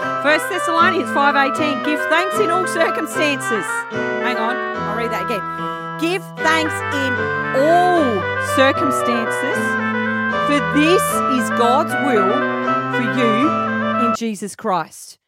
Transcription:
<<
  \new Staff \with { instrumentName = "Oboe" } { \time 6/8 \key e \minor \tempo 4. = 76 e''8 b'16 c''16 d''8 e''8 c''16 d''16 e''8 | dis''8 b'16 c''16 dis''8 e''8 c''16 d''16 e''8 | c''8 g'16 a'16 bes'8 b'8 a'16 g'16 fis'8 | e'2~ e'8 r8 |
\key g \major b'8 g'16 a'16 b'8 c''8 a'16 b'16 c''8 | d''8 b'16 c''16 d''8 e''8 d''16 c''16 b'8 | c''8 a'16 b'16 c''8 d''8 b'16 c''16 d''8 | e''8 c''16 d''16 e''8 fis''8 e''16 d''16 c''8 |
\key c \lydian e''8 b'16 c''16 d''8 e''8 c''16 d''16 e''8 | }
  \new Staff \with { instrumentName = "Harpsichord" } { \time 6/8 \key e \minor <c' e' g'>4. <c' e' a'>4. | <b fis'>4. <a e' a'>4. | <c' e' bes'>4. <a dis' fis'>4. | <b e'>2. |
\key g \major <b d'>4. <a d'>4. | <b d'>2. | <c' e' a'>4. <b e' gis'>4. | <c' e' a'>2. |
\key c \lydian <c' e' g'>4. <c' e' a'>4. | }
  \new Staff \with { instrumentName = "Harpsichord" } { \clef bass \time 6/8 \key e \minor c4. a,4. | b,4. c4. | c4. b,4. | e,4. e4. |
\key g \major g,4. d4. | g,4. b,4. | a,4. e,4. | a,4. b,4. |
\key c \lydian c4. a,4. | }
  \new Staff \with { instrumentName = "Cello" } { \clef bass \time 6/8 \key e \minor c4. a,4. | b,4. c4. | c4. b,4. | e,4. e4. |
\key g \major g,4. d4. | g,4. b,4. | a,4. e,4. | a,4. b,4. |
\key c \lydian c4. a,4. | }
>>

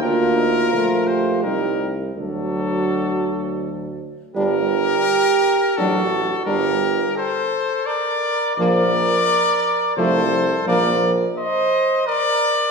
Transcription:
<<
  \new Staff \with { instrumentName = "Trumpet" } { \time 3/4 \key g \minor \tempo 4 = 85 bes'4. c''8 bes'8 r8 | a'2~ a'8 r8 | bes'2 a'4 | bes'4 c''4 d''4 |
d''2 c''4 | d''8 r8 ees''4 d''4 | }
  \new Staff \with { instrumentName = "Flugelhorn" } { \time 3/4 \key g \minor d'8 ees'8 f'8 g'4 r8 | fis'2~ fis'8 r8 | g'2 fis'4 | g'4 a'4 bes'4 |
bes'2 a'4 | bes'8 r8 c''4 bes'4 | }
  \new Staff \with { instrumentName = "French horn" } { \time 3/4 \key g \minor f'2 ees'8 r8 | d'2~ d'8 r8 | d'8 r4. d'8 r8 | d'8 r2 r8 |
bes8 r4. a8 r8 | bes8 r2 r8 | }
  \new Staff \with { instrumentName = "Euphonium" } { \clef bass \time 3/4 \key g \minor bes4 a4 g8 r8 | fis2~ fis8 r8 | g8 r4. fis8 r8 | g8 r2 r8 |
f8 r4. f8 r8 | f8 r2 r8 | }
  \new Staff \with { instrumentName = "Tuba" } { \clef bass \time 3/4 \key g \minor d,4 bes,,4 c,4 | d,2~ d,8 r8 | g,,4 r4 a,,4 | g,,4 r2 |
bes,,4 r4 c,4 | bes,,4 r2 | }
>>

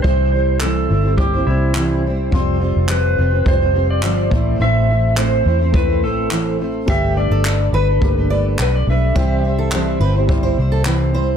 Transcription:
<<
  \new Staff \with { instrumentName = "Electric slide guitar" } { \time 4/4 \key c \lydian \tempo 4 = 105 c''4 a'4 g'8 e'4 r8 | r4 b'4 c''8. d''4~ d''16 | e''4 c''4 b'8 a'4 r8 | e''8 d''4 b'4 r8 b'16 d''16 e''8~ |
e''4. r2 r8 | }
  \new Staff \with { instrumentName = "Steel-string acoustic guitar" } { \time 4/4 \key c \lydian r1 | r1 | r1 | g'8 r16 a'8 r16 b'16 r8. d''16 r4 r16 |
g'8 r16 a'8 r16 b'16 r8 c''16 r16 a'16 b'16 r16 c''16 r16 | }
  \new Staff \with { instrumentName = "Felt piano" } { \time 4/4 \key c \lydian <g e' c''>4. r8 <g e' c''>4. r8 | <f g c' f'>4. r8 <g f' b' c''>4. <a e' c''>8~ | <a e' c''>4 r4 <a e' c''>4. r8 | <a g' b'>4. r8 <a g' bes' b'>4. r8 |
<g e' c''>4. r8 <g e' c''>4. r8 | }
  \new Staff \with { instrumentName = "Steel-string acoustic guitar" } { \time 4/4 \key c \lydian <c e g c' e' c''>8 <g c' e' c''>8 <c e g c' e' c''>8 <g c' e' c''>16 <g c' e' c''>8 <g c' e' c''>16 <g c' e' c''>8 <c e g c' e' c''>8 <g c' e' c''>8 | <f g c' f' c''>8 <g c' f' c''>8 <f g c' f' c''>8 <g c' f' c''>16 <c' f' c''>8 <c' f' c''>16 <g c' f' c''>8 <f g c' f' c''>8 <a c' e' c''>8 | <a, e a c' e' c''>8 <a c' e' c''>8 <a, e a c' e' c''>8 <a c' e' c''>16 <a c' e' c''>8 <a c' e' c''>16 <a c' e' c''>8 <a, e a c' e' c''>8 <a c' e' c''>8 | <g d' a' b'>8 <g d' a' b'>8 <g d' a' b'>8 <g d' a' b'>16 <d' a' b'>8 <d' a' b'>16 <g d' a' b'>8 <g d' a' b'>8 <g d' a' b'>8 |
<c e g c' e' c''>8 <g c' e' c''>8 <c e g c' e' c''>8 <g c' e' c''>16 <g c' e' c''>8 <g c' e' c''>16 <g c' e' c''>8 <c e g c' e' c''>8 <g c' e' c''>8 | }
  \new Staff \with { instrumentName = "Fingered electric bass" } { \clef bass \time 4/4 \key c \lydian c,4. g,,4 c,4. | f,,8. f,,8. f,,8 f,,4 g,,8 a,,8 | a,,4. e,4 a,,4. | g,,8. g,,8. g,,8 g,,4 b,,8 b,,8 |
c,4. g,,4 c,4. | }
  \new DrumStaff \with { instrumentName = "Drums" } \drummode { \time 4/4 bd4 hc4 bd4 hc4 | bd4 hc4 bd4 hc8 bd8 | r4 hc4 bd4 hc4 | bd4 hc4 bd4 hc4 |
bd4 hc4 bd4 hc4 | }
>>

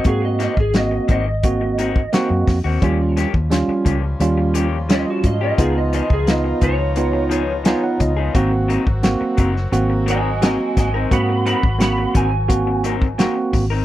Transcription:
<<
  \new Staff \with { instrumentName = "Clean electric guitar" } { \time 4/4 \key aes \mixolydian \tempo 4 = 87 aes'16 ees''16 ees''16 aes'16 ees''8 ees''2~ ees''8~ | ees''8 r2 r8 ees''16 ges'16 ees''16 ees''16 | aes'16 ees''16 ees''16 aes'16 ees''8 des''2~ des''8 | r2 r8 <ees'' aes''>8 <ees'' aes''>8 <ees'' aes''>8 |
<ges'' ces'''>8 <ges'' ces'''>8 <ges'' ces'''>8 aes''2 r8 | }
  \new Staff \with { instrumentName = "Clean electric guitar" } { \time 4/4 \key aes \mixolydian r8 <ees bes c' ges'>16 r8. <ees bes c' ges'>16 r8. <ees bes c' ges'>16 r16 <ees bes c' ges'>16 r8 <bes c' ges'>16 | <f bes des' g'>16 r16 <f bes des' g'>16 r8. <f bes des' g'>16 r8. <f bes des' g'>16 r16 <f bes des' g'>16 r8 <bes des' g'>16 | <f ces' ees' aes'>16 r16 <f ces' ees' aes'>16 r8. <f ces' ees' aes'>16 r8. <f ces' ees' aes'>16 r16 <f ces' ees' aes'>16 r8 <ces' ees' aes'>16 | <ges c' ees' bes'>16 r16 <ges c' ees' bes'>16 r8. <ges c' ees' bes'>16 r8. <ges c' ees' bes'>16 r16 <ges c' ees' bes'>16 r8 <c' ees' bes'>16 |
r8 <ges c' ees' bes'>16 r8. <ges c' ees' bes'>16 r8. <ges c' ees' bes'>16 r16 <ges c' ees' bes'>16 r8 <c' ees' bes'>16 | }
  \new Staff \with { instrumentName = "Tine electric piano" } { \time 4/4 \key aes \mixolydian << { r1 | r1 | r2. aes''16 ges''16 ees''8 | r1 |
r1 | } \\ { <bes c' ges'>8 r8 <bes c' ges'>8 r8 <bes c' ges'>8 r8 <bes c' ges'>8 r8 | <g des' f'>8 r8 <g des' f'>8 r8 <g des' f'>8 r8 <g des' f'>8 r8 | <ces' ees' f'>8 r8 <ces' ees' f'>8 r8 <ces' ees' f'>8 r8 <ces' ees' f'>8 r8 | <bes c' ges'>8 r8 <bes c' ges'>8 r8 <bes c' ges'>8 r8 <bes c' ges'>8 r8 |
<bes c' ges'>8 r8 <bes c' ges'>8 r8 <bes c' ges'>8 r8 <bes c' ges'>8 r8 | } >> }
  \new Staff \with { instrumentName = "Horn section" } { \time 4/4 \key aes \mixolydian << { r1 | f'1~ | f'1 | ges'1~ |
ges'1 | } \\ { r1 | <f g des'>1 | <ees ces' ees'>1 | <ges bes c'>1~ |
<ges bes c'>1 | } >> }
  \new Staff \with { instrumentName = "Fingered electric bass" } { \clef bass \time 4/4 \key aes \mixolydian aes,8. aes,,8. aes,,4.~ aes,,16 ges,16 f,16 ees,16 | ees,8. ees,8 r16 des,8 ees,4. aes,8 | des,8. des,8. des,2 des,8 | aes,,8. aes,,8 r16 ges,,8 aes,,4. aes,,8 |
aes,8. aes,,8. aes,,2 aes,,8 | }
  \new DrumStaff \with { instrumentName = "Drums" } \drummode { \time 4/4 <hh bd>8 <hh sn>16 bd16 <hh sn>8 <hh bd>8 <hh bd>8 hh16 bd16 <hh sn>8 <hho bd sn>8 | <hh bd>8 <hh sn>16 bd16 <hh sn>8 <hh bd>8 hh8 hh8 <hh sn>8 <hh bd>8 | <hh bd>8 hh16 bd16 <hh sn>8 <hh bd>8 hh8 hh8 <hh sn>8 <hh bd>8 | <hh bd>8 hh16 bd16 <hh sn>8 <hh bd>16 sn16 hh8 hh8 <hh sn>8 <hh bd sn>8 |
<hh bd>8 hh16 bd16 <hh sn>8 <hh bd>8 <hh bd>8 hh16 bd16 <hh sn>8 <hho bd>8 | }
>>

